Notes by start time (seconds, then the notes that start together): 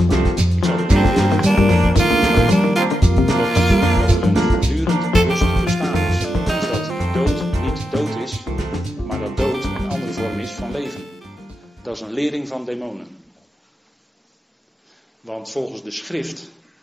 0.00 F3
0.09 C2 D#3 G3 A3 C4 F4 G4, snare, closed hi-hat, shekere
0.25 kick, snare, closed hi-hat
0.37 F2, snare, closed hi-hat, shekere
0.51 closed hi-hat
0.63 D#3 F3 A3 C4, snare, closed hi-hat, shekere
0.78 A3 C4, closed hi-hat
0.89 G2 F3 G3 A#3 C4 D4 F4 A4, kick, closed hi-hat, shekere
0.93 G3 C4
1.04 D3, kick, snare, closed hi-hat
1.16 G2 F3 A#3, snare, closed hi-hat, shekere
1.31 D#3, snare, closed hi-hat
1.43 G3 D4, snare, closed hi-hat, shekere
1.47 A#3
1.58 G2 G3 C4 F4 A#4, kick, closed hi-hat
1.69 F2 F3 A#3 D4, open hi-hat, shekere
1.84 kick, closed hi-hat
1.95 D#3 G3 A#3 C4 F4 A4, kick, closed hi-hat, shekere
1.99 F4
2.10 D2 D3, closed hi-hat
2.22 D2 F3 G3 A#3 C4 D4 F4 A4, snare, closed hi-hat, shekere
2.36 A#2 D#3 A#3 D4, kick, snare, closed hi-hat
2.49 F3 G3 A#3 D4, closed hi-hat, shekere
2.64 D#3
2.76 F3 A#3 C4 D4 F4, closed hi-hat, shekere
2.90 D3 A#3 F4, closed hi-hat
3.02 F2 G3 C4 F4 G4, kick, closed hi-hat, shekere
3.16 C3, kick, closed hi-hat
3.28 C3 F3 A#3 D4, snare, closed hi-hat, shekere
3.43 snare
3.55 F2 D3, snare, closed hi-hat, shekere
3.68 G3 C4 F4 A4, kick, closed hi-hat
3.82 F2 D3 F3 A#3 D4, open hi-hat, shekere
3.97 kick
4.07 G3 C4 F4 A4, kick, closed hi-hat, shekere
4.23 G2 F3, closed hi-hat
4.35 D2 G3 A#3 C4 D4 F4 A4, muted clean electric guitar stroke, snare, closed hi-hat, shekere
4.50 kick, snare, closed hi-hat
4.62 C2, closed hi-hat, shekere
4.77 closed hi-hat
4.87 F3 A#3 D4, snare, closed hi-hat, shekere
5.03 A#3 D4, closed hi-hat
5.13 F2 D#3 F3 A3 C4 A4, kick, closed hi-hat, shekere
5.30 G4, muted fingered electric bass stroke, closed hi-hat
5.41 F2 D3 D#3 A3 C4, kick, closed hi-hat, shekere
5.56 F3, kick, snare, closed hi-hat
5.66 F3 F4, closed hi-hat, shekere
5.81 G3 C4 F4 A4, snare, closed hi-hat
5.93 F2 D#3 A3 C4 F4, closed hi-hat, shekere
6.09 F2, snare, closed hi-hat
6.20 G3 C4 F4 A4, muted fingered electric bass stroke, closed hi-hat, shekere
6.25 D4
6.35 D#3 F3 A3 C4, kick, closed hi-hat
6.46 D#3 C4 D#4, kick, snare, closed hi-hat, shekere
6.62 snare
6.73 D#3 F4 A4, closed hi-hat, shekere
6.88 G3 C4 F4 C5, closed hi-hat
6.99 F2 D#3 A3 C4, closed hi-hat, shekere
7.14 F3 A3 C4, closed hi-hat
7.26 D#3 G3 C4 D4 F4 A4, kick, closed hi-hat, shekere
7.41 F3, muted fingered electric bass stroke
7.53 F2 D#3 A3 C4, kick, closed hi-hat, shekere
7.67 D#3, kick, closed hi-hat
7.79 muted fingered electric bass stroke, closed hi-hat, shekere
7.94 A2 D3, snare, closed hi-hat
8.06 D#3 A3 C4, snare, closed hi-hat, shekere
8.21 closed hi-hat
8.32 closed hi-hat, shekere
8.46 C2 D#3 G3 A3 C4 F4 G4, closed hi-hat
8.57 D#3 A3 C4, kick, snare, closed hi-hat, shekere
8.73 F2 D3, snare
8.84 D3, closed hi-hat, shekere
8.97 G3 C4 F4 G4, kick
9.11 D#2 C3 A3 C4, snare, closed hi-hat, shekere
9.26 A3 C4, closed hi-hat
9.37 G2 F3 A#3 D4 A4, muted clean electric guitar stroke, kick, closed hi-hat, shekere
9.52 G4, muted fingered electric bass stroke, closed hi-hat
9.62 G2 D3 F3 A#3 D4, kick, snare, closed hi-hat, shekere
9.79 G3, kick, snare, closed hi-hat
9.91 F3 F4, snare, closed hi-hat, shekere
10.05 G3 C4 F4 A4, snare, closed hi-hat
10.17 G2 D3 F3 A#3 D4 F4, snare, closed hi-hat, shekere
10.32 G2, closed hi-hat
10.43 G3 C4 F4 C5, closed hi-hat, shekere
10.58 D3 G3 A#3 D4, kick, closed hi-hat
10.69 C3 F3 A#3 D4, kick, snare, closed hi-hat, shekere
10.85 A4, snare
10.96 D3 F4 A4, closed hi-hat, shekere
11.12 G3 C4 F4 A4, closed hi-hat
11.21 G2 F3 A#3 D4 G4, closed hi-hat, shekere
11.36 D#3 G3 A#3 D4 F4, snare, closed hi-hat
11.49 D3 G3 C4 F4 A4, kick, closed hi-hat, shekere
11.63 F3, muted fingered electric bass stroke
11.76 G2 F3 A#3 D4, kick, closed hi-hat, shekere
11.91 kick, snare, closed hi-hat
12.02 muted fingered electric bass stroke, closed hi-hat, shekere
12.18 A#2 D3, snare, closed hi-hat
12.29 F3 A#3 D4, closed hi-hat, shekere
12.45 snare, closed hi-hat
12.56 snare, closed hi-hat, shekere
12.70 D2 D#3 G3 A#3 C4 D4 F4 A4, closed hi-hat
12.82 F3 A#3 D4, kick, snare, closed hi-hat, shekere
12.98 G2 D3, snare
13.09 F3, snare, closed hi-hat, shekere
13.23 G3 C4 F4 A4, kick
13.35 F2 C3 F3 A#3 D4, closed hi-hat, shekere
13.51 closed hi-hat